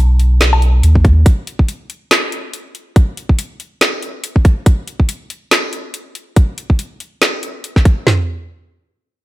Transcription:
0.00 B1
0.20 closed hi-hat
0.41 snare, closed hi-hat
0.53 low woodblock
0.62 closed hi-hat
0.83 D#2, closed hi-hat
0.95 kick
1.05 kick, closed hi-hat
1.26 kick, closed hi-hat
1.47 closed hi-hat
1.59 kick
1.68 closed hi-hat
1.90 closed hi-hat
2.11 snare, closed hi-hat
2.32 closed hi-hat
2.53 closed hi-hat
2.75 closed hi-hat
2.96 kick, closed hi-hat
3.17 closed hi-hat
3.29 kick
3.39 closed hi-hat
3.60 closed hi-hat
3.81 snare, closed hi-hat
4.03 closed hi-hat
4.24 closed hi-hat
4.36 kick
4.45 kick, closed hi-hat
4.66 kick, closed hi-hat
4.88 closed hi-hat
5.00 kick
5.09 closed hi-hat
5.30 closed hi-hat
5.51 snare, closed hi-hat
5.73 closed hi-hat
5.94 closed hi-hat
6.15 closed hi-hat
6.36 kick, closed hi-hat
6.58 closed hi-hat
6.70 kick
6.79 closed hi-hat
7.00 closed hi-hat
7.22 snare, closed hi-hat
7.43 closed hi-hat
7.64 closed hi-hat
7.76 kick, snare
7.85 kick, closed hi-hat
8.07 snare, floor tom

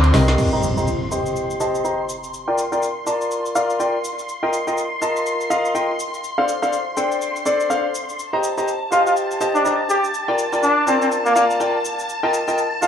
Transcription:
Already playing: D2 C4 F4 A4 C5 C6
0.04 closed hi-hat
0.14 C2 C4 G4 A#4 D#5, snare, open hi-hat
0.28 snare, closed hi-hat
0.38 C6, crash, impact, cabasa
0.53 G4 C5 D#5 A#5
0.63 cabasa
0.77 G4 C5 D#5 A#5, cabasa
0.87 cabasa
1.11 G4 C5 D#5 C6, cabasa
1.26 cabasa
1.36 cabasa
1.50 cabasa
1.60 G4 C5 D#5 A5, cabasa
1.75 cabasa
1.84 G4 C5 D#5 A#5, cabasa
2.09 cabasa
2.24 cabasa
2.34 cabasa
2.48 F4 A#4 D5 G5
2.58 cabasa
2.72 F4 A#4 D5 G5, cabasa
2.82 cabasa
3.06 F4 A#4 D5 A5, cabasa
3.21 cabasa
3.31 cabasa
3.46 cabasa
3.55 F4 A#4 D5 F5, cabasa
3.70 cabasa
3.80 F4 A#4 D5 G5, cabasa
4.04 cabasa
4.19 cabasa
4.29 cabasa
4.43 F4 A#4 D#5 G5
4.53 cabasa
4.67 F4 A#4 D#5 G5, cabasa
4.78 cabasa
5.02 F4 A#4 D#5 A5, cabasa
5.16 cabasa
5.26 cabasa
5.41 cabasa
5.50 F4 A#4 D#5 F5, cabasa
5.65 cabasa
5.75 F4 A#4 D#5 G5, cabasa
6.00 cabasa
6.14 cabasa
6.24 cabasa
6.38 D4 A4 C5 F5
6.48 cabasa
6.62 D4 A4 C5 F5, cabasa
6.73 cabasa
6.97 D4 A4 C5 G5, cabasa
7.12 cabasa
7.22 cabasa
7.36 cabasa
7.46 D4 A4 C5 D5, cabasa
7.60 cabasa
7.70 D4 A4 C5 F5, cabasa
7.95 cabasa
8.09 cabasa
8.19 A5, cabasa
8.33 G4 C5 D#5 A#5
8.43 cabasa
8.57 G4 C5 D#5 A#5, cabasa
8.68 cabasa
8.92 F4 G4 C5 D#5 C6, cabasa
9.06 F4, cabasa
9.17 cabasa
9.31 cabasa
9.41 G4 C5 D#5 A5, cabasa
9.55 D4, cabasa
9.65 D4 G4 C5 D#5 A#5, cabasa
9.89 G4, cabasa
10.04 cabasa
10.14 cabasa
10.28 F4 A#4 D5 G5
10.38 cabasa
10.52 F4 A#4 D5 G5, cabasa
10.62 D4, cabasa
10.87 C4 F4 A#4 D5 A5, cabasa
11.01 C4, cabasa
11.12 cabasa
11.26 A#3, cabasa
11.36 A#3 F4 A#4 D5 F5, cabasa
11.51 cabasa
11.60 F4 A#4 D5 G5, cabasa
11.85 cabasa
11.99 cabasa
12.09 cabasa
12.23 F4 A#4 D#5 G5
12.34 cabasa
12.48 F4 A#4 D#5 G5, cabasa
12.58 cabasa
12.82 F4 A#4 D#5 A5, cabasa

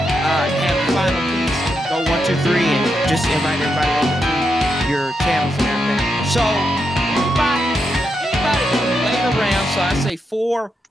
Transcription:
0.07 F#1 F#2 C#3 F#3 F#5, kick, crash
0.18 G5
0.28 E5
0.37 D5
0.48 F#1 F#2 C#3 C#5, crash
0.58 D5
0.67 A#1 A#2 F3 A#3 C#5, kick
0.77 B4
0.88 F#1 F#2 C#3 A#4, snare, crash
0.98 C#5
1.08 E2 E3 B3 E4, kick
1.28 crash
1.48 F#1 F#2 C#3 F#3, kick, crash
1.66 A#5, muted picked electric bass stroke, muted distorted electric guitar stroke, kick, crash
1.76 G5
1.86 F#5
1.96 F5
2.06 G1 G2 D3 G3 E5, kick, crash
2.17 C#5
2.26 F#1 F#2 C#3 A#4
2.35 F#4
2.45 C#2 C#3 G#3 C#4 G#4, high tom
2.54 E4
2.65 F#4
2.73 G#4
2.84 A#1 A#2 F3 A#3 A#4, snare
2.94 C#5
3.04 F#1 F#2 C#3 F#5, floor tom
3.14 A#5
3.24 F#1 F#2 C#3 F#3 A#5, kick, crash
3.62 F#1 F#2 C#3 F#5, crash
3.83 A#1 A#2 F3 A#3, kick
4.02 F#1 F#2 C#3, snare, crash
4.22 E2 E3 B3 E4 G5, kick
4.41 F#5, crash
4.61 F#1 F#2 C#3 F#3, kick, crash
4.80 A#5, muted picked electric bass stroke, muted distorted electric guitar stroke, kick, crash
5.20 G1 G2 D3 G3 F#5, kick, crash
5.40 F#1 F#2 C#3
5.59 C#2 C#3 G#3 C#4, kick, snare, crash
5.98 A#1 A#2 F3 A#3 A#5, kick, crash
6.18 F#1 F#2 C#3
6.38 F#1 F#2 C#3 F#3, kick, crash
6.56 B5
6.77 F#1 F#2 C#3 A#5, crash
6.96 A#1 A#2 F3 A#3, kick
7.16 F#1 F#2 C#3 C#6, snare, crash
7.35 E2 E3 B3 E4, kick
7.56 B5, crash
7.74 F#1 F#2 C#3 F#3, kick, crash
7.95 A#5, muted distorted electric guitar stroke, muted picked electric bass stroke, kick, crash
8.04 G5
8.14 F#5
8.24 E5
8.33 G1 G2 D3 G3 F#5, kick, crash
8.44 E5
8.53 B1 B2 F#3 B3 D5, kick, crash
8.64 C#5
8.72 B4, snare, crash
8.82 C#5
8.92 D5
9.02 E5
9.12 F#5, snare
9.31 C#2 C#3 G#3 C#4, floor tom
9.51 F#1 F#2 C#3 F#3, kick, crash
9.90 F#1 F#2 C#3, kick, crash

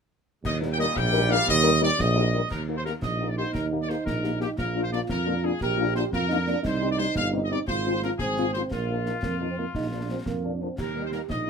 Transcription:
0.43 D#2 A#2 G3 D#5, concert bass drum, snare, crash
0.61 G3 D#4 A#4, snare
0.72 G5
0.78 G3 D#4 A#4 D#5, snare
0.96 A#1 G5, concert bass drum, snare
1.12 G3 D#4 A#4
1.29 G3 D#4 A#4 F5, snare
1.48 D#2 D#5, concert bass drum, snare
1.63 G3 D#4 A#4
1.80 G3 D#4 A#4 D5
1.99 A#1 D#5, concert bass drum, snare
2.15 G3 D#4 A#4
2.33 G3 D#4 A#4
2.50 D#2 A#4, concert bass drum, snare, crash
2.68 A#3 D#4 G4
2.77 C5
2.84 A#3 D#4 G4 A#4, snare
3.01 A#1 D#4 D#5, concert bass drum, snare
3.20 A#3 D#4 G4
3.28 D5
3.36 A#3 D#4 G4 C5
3.53 D#2 A#4, concert bass drum, snare
3.72 A#3 D#4 G4
3.82 D5
3.88 A#3 D#4 G4 C5, snare
4.05 A#1 A#4, concert bass drum, snare
4.23 A#3 D#4 G4, snare
4.41 A#3 D#4 G4, snare
4.57 A#1 F4 A#4, concert bass drum, snare
4.75 A#3 D4 F4
4.83 C5
4.92 A#3 D4 F4 D5, snare
5.09 F2 A#4, concert bass drum, snare
5.26 A#3 D4 F4
5.43 A#3 D4 F4 G#4
5.61 A#1 G4 A#4, concert bass drum, snare
5.77 A#3 D4 F4
5.95 A#3 D4 F4 C5, snare
6.11 F2 F4 A#4, concert bass drum, snare
6.28 A#3 D4 D#4 F4, snare
6.46 A#3 D4 F4, snare
6.63 C2 D#4 C5, concert bass drum, snare, crash
6.81 G3 C4 D#4
6.91 D5
6.98 G3 C4 D#4 C5, snare
7.15 G1 F5, concert bass drum, snare
7.33 G3 C4 D#4
7.44 D#5
7.51 G3 C4 D#4 D5
7.67 G#1 F4 C5, concert bass drum, snare
7.86 F3 C4 F4
8.02 F3 C4 F4 A#4, snare
8.18 G#1 C4 G#4, concert bass drum, snare
8.37 F3 C4 F4, snare
8.53 F3 C4 F4 C5, snare
8.71 A#1 A#3 F4, concert bass drum, snare
8.90 F3 A#3 D#4
9.06 F3 A#3 D#4, snare
9.23 F2 A#3, concert bass drum, snare
9.40 F3 A#3 D#4
9.50 C4
9.58 F3 A#3 D#4
9.74 A#1 D#4, concert bass drum, snare
9.92 F3 A#3 D4
10.02 D4
10.10 F3 A#3 C4 D4
10.26 F2 A#3, concert bass drum, snare
10.44 F3 A#3 D4
10.54 D4
10.61 F3 A#3 C4 D4
10.78 D#2 G4 A#4, concert bass drum, snare, crash
10.95 G3 A#3 D#4
11.05 C5
11.11 G3 A#3 D#4 A#4, snare
11.29 A#1 D#4 D#5, concert bass drum, snare
11.47 G3 A#3 D#4

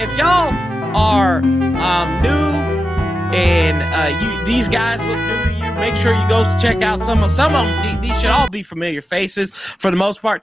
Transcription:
Already playing: A1
0.05 C3 C4 B4 C5
0.21 E3 E4 G4
0.38 A4
0.50 A2 C3 C4 C5
0.69 G4
0.82 E3 E4 G4
0.96 F2 E3 E4 G4
1.11 C3 C4 C5
1.43 C3 C4 C5
1.60 G4
1.73 C2 D#3 D#4 F4 A4
2.04 C3 C4 C5
2.20 E2 D#3 D#4 F4 G4
2.52 E3 E4 G4 E5
2.67 G3 G4 B4
2.77 G4
2.83 F#4
2.97 G2 E3 E4 E5
3.14 F#4
3.29 G3 G4 B4
3.43 E2 G3 G4 A4 B4
3.59 E3 E4 B4 E5
3.91 E3 E4 E5
4.21 B1 G3 G4 B4
4.52 E3 E4 E5
4.67 A1 G3 G4 B4
4.98 E3 E4 G#4 E5
5.15 B4
5.29 G#3 G#4 G#5
5.44 E2
5.61 E4 A4 E5 E6
5.75 A3 G#4 B4 E5
5.91 F#2
6.06 A3 F#4 A4 A5
6.37 E4 E5 E6
6.68 B1 F#3 F#4 F#5
7.00 A3 A4 A5
7.14 E2 D#3 D#4 D#5
7.47 E3 E4 G4 E5
7.62 B4
7.77 G3 G4 G5
7.92 B1
8.09 E4 A4 E5 E6
8.25 B3 B4 B5
8.38 B1

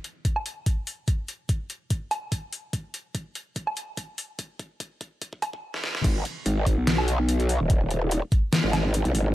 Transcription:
0.04 closed hi-hat
0.25 kick, closed hi-hat
0.36 low woodblock
0.46 closed hi-hat
0.66 kick, closed hi-hat
0.87 open hi-hat
1.08 kick, closed hi-hat
1.28 closed hi-hat
1.49 kick, closed hi-hat
1.70 closed hi-hat
1.90 kick, closed hi-hat
2.11 closed hi-hat, low woodblock
2.32 kick, closed hi-hat
2.53 open hi-hat
2.73 kick, closed hi-hat
2.94 closed hi-hat
3.15 kick, closed hi-hat
3.35 closed hi-hat
3.56 kick, closed hi-hat
3.67 low woodblock
3.77 closed hi-hat
3.97 kick, closed hi-hat
4.18 open hi-hat
4.39 kick, closed hi-hat
4.59 kick, closed hi-hat
4.80 kick, closed hi-hat
5.01 kick, closed hi-hat
5.22 kick, closed hi-hat
5.33 kick
5.42 kick, closed hi-hat, low woodblock
5.53 kick
5.74 snare
5.84 snare
5.95 snare
6.04 G#1, kick, closed hi-hat, crash
6.25 closed hi-hat
6.46 G#1, closed hi-hat
6.66 kick, closed hi-hat
6.78 B1
6.87 snare, closed hi-hat
6.98 low woodblock
7.08 closed hi-hat
7.29 closed hi-hat
7.40 closed hi-hat
7.49 open hi-hat
7.60 D#1
7.70 kick, closed hi-hat
7.91 closed hi-hat
8.11 closed hi-hat
8.32 kick, closed hi-hat
8.53 snare, closed hi-hat
8.64 G#1
8.73 snare, closed hi-hat, low woodblock
8.94 closed hi-hat
9.05 B1, closed hi-hat
9.15 G#1, open hi-hat

